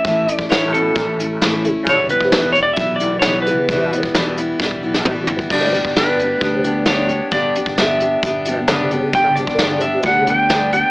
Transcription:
Already playing: E5
0.05 A1 A2 E3 A3 C#4 E4, kick, closed hi-hat
0.27 A3 C#4 E4, closed hi-hat
0.34 D5
0.39 A1, kick
0.49 A2 E3 A3 C#4 E4 C#5, snare, closed hi-hat
0.73 A3 C#4 E4 A4, closed hi-hat
0.95 A1 E3 A3, kick, closed hi-hat
1.00 C#4 E4
1.19 A3 C#4 E4, closed hi-hat
1.42 A2 E3 A3 C#4 E4, snare, closed hi-hat
1.65 C#4 E4, closed hi-hat
1.69 A3
1.87 E1 E2 B2 E3 G3 B3 C#5, kick, closed hi-hat
1.91 E4
2.09 E3 G3 B3 E4 B4, closed hi-hat
2.21 E1, kick
2.32 E2 B2 E3 G3 B3 E4, snare, closed hi-hat
2.53 E4 C#5, closed hi-hat
2.58 E3 G3 B3
2.63 D5
2.73 B1 E5, kick, closed hi-hat
2.77 E3 G3 B3 E4
2.96 D5
3.00 G3 B3 E4, closed hi-hat
3.04 E3
3.19 C#5, snare, closed hi-hat
3.24 E2 B2 E3 G3 B3 E4
3.42 B4
3.46 E3 G3 B3 E4, closed hi-hat
3.69 E1 E2 B2 E3 G3 B3 E4, kick, closed hi-hat
3.93 E3 G3 B3 E4, closed hi-hat
4.03 E1, kick
4.14 E2 B2 E3 G3 B3 E4, snare, closed hi-hat
4.37 E3 G3 B3 E4, closed hi-hat
4.59 E1 E3 G3 B3 E4, kick, snare
4.71 kick
4.82 B1 E3 G3 B3 E4
4.94 snare
5.05 A1 E2 B2 E3 G3 B3 E4, mid tom
5.27 G1 E3 G3 B3 E4, floor tom
5.39 kick
5.50 G1 G2 D3 G3 B3 D4 G4 D5, kick, crash
5.72 G3 B3 D4 G4, closed hi-hat
5.85 G1, kick
5.96 G2 D3 G3 B3 D4 G4 B4, snare, closed hi-hat
6.19 B3 D4 G4, closed hi-hat
6.23 G3
6.40 D2 G3 B3 D4 G4, kick, closed hi-hat
6.64 G3 B3 D4 G4, closed hi-hat
6.86 G2 D3 G3 B3 D4 G4 C#5, snare, closed hi-hat
7.08 G3 B3 D4 G4, closed hi-hat
7.31 G1 G2 D3 G3 B3 D4 G4 D5, kick, closed hi-hat
7.55 G3 B3 D4 G4, closed hi-hat
7.66 G1, kick
7.78 G2 D3 G3 B3 D4 G4 E5, snare, closed hi-hat
8.00 G3 B3 D4 G4, closed hi-hat
8.23 G1 G3 B3 D4 G4, kick, closed hi-hat
8.45 B3 D4 G4, closed hi-hat
8.50 G3
8.68 G2 D3 G3 B3 D4 G4, snare, closed hi-hat
8.91 G3 B3 D4 G4, closed hi-hat
9.13 G1 G2 D3 G3 B3 D4 G4 G5, kick, closed hi-hat
9.36 B3 D4 G4 D5, closed hi-hat
9.40 G3
9.47 G1, kick
9.58 G2 D3 G3 B3, snare, closed hi-hat
9.62 D4 G4
9.80 G4 E5, closed hi-hat
9.85 G3 B3 D4
10.03 D2 G3 B3 D4 F#5, kick, closed hi-hat
10.07 G4
10.26 G3 B3 D4 G4, closed hi-hat
10.30 G5
10.49 G2 D3 G3 B3 D4 G4, snare, closed hi-hat
10.72 G3 B3 D4 G4 G5, closed hi-hat

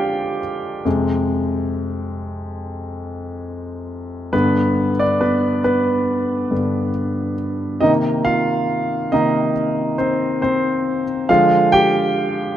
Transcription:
Already playing: D3 F3 G#3 D4 F4 G4 D5 F5 G5
0.85 F2 C3 G#3
4.33 G2 D3 B3 B4
4.99 D4 D5
5.21 B3 B4
5.64 B3 B4
6.51 G2 D3 B3
7.81 C3 D#3 A#3 D#4 D#5
8.25 F4 F5
9.12 C3 D#3 A#3 D#4 D#5
9.98 C4 C5
10.42 C4 C5
11.29 D3 F3 G#3 F4 F5
11.72 G4 G5

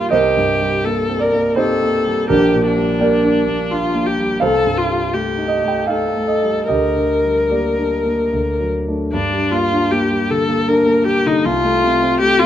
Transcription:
Already playing: D#3 G3 A#3 D#4 F4 A#4 D#5 G5
0.10 C2 G4 A#4 C5 D#5
0.37 G2
0.61 G3
0.85 A#3 A4
1.09 C4
1.19 A#4 D5
1.33 A#3
1.56 C4 D#4 G4 A4 C5
1.82 A#3
2.06 G3
2.28 A#1 D4 G4 A#4
2.54 A#2
2.66 D4
2.77 G3
2.99 A#3 G4 A#4 D5
3.24 D4
3.47 A#3
3.70 D4 F4
3.95 A#3
4.06 G4
4.18 G3
4.40 C2 A4 C5 F5
4.65 G2
4.78 F4
4.89 G3
5.13 A3 G4
5.38 D#4
5.48 D#5
5.63 A3
5.68 G5
5.87 D#4 A4 F5
6.16 A3
6.27 D#5
6.43 G3
6.68 D2 G4 A#4 D#5
6.96 D3
7.24 G3
7.50 A#3 G4 A#4 D5
7.79 D4
8.06 A#3
8.33 D2
8.60 F#3
8.88 A3 D4
9.13 G2 D4
9.32 G3
9.51 A#3 F4
9.73 D4
9.91 A#3 G4
10.11 G3
10.30 D3 A4
10.48 A#3
10.68 D4 A#4
10.87 A#3
11.06 G3 G4
11.26 D3 D#4
11.45 C2 F4
11.64 A3
11.83 C3
12.02 C4
12.20 A3 G4
12.39 C3 F4

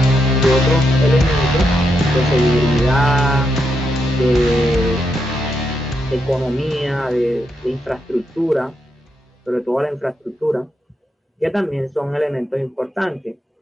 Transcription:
Already playing: C2 C3
0.03 ride
0.42 C2 C3, snare, ride
0.82 ride
1.20 D1 D2, kick, ride
1.60 F1, kick, ride
1.64 F2
1.99 D1 D2, snare, ride
2.04 D2
2.39 ride
2.78 C2 C3, kick, ride
3.18 ride
3.56 C2 C3, snare, ride
3.96 ride
4.35 D1 D2, kick, crash
4.74 F1 F2, kick, ride
5.13 D1 D2, snare, ride
5.52 ride
5.92 C2 C3, kick, ride
6.32 ride
6.71 C2 C3, snare, ride
7.11 ride
7.49 D1 D2, kick, ride
7.88 F1 F2, kick, ride
8.27 D1 D2, snare, ride
8.67 ride
9.06 C2 C3, kick, ride
9.45 ride
9.84 C2 C3, snare, ride
10.25 D1 D2, snare
10.43 floor tom

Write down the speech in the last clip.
y otros elementos de seguridad, de, economía, de, de infraestructura, sobre todo la infraestructura, que también son elementos importantes.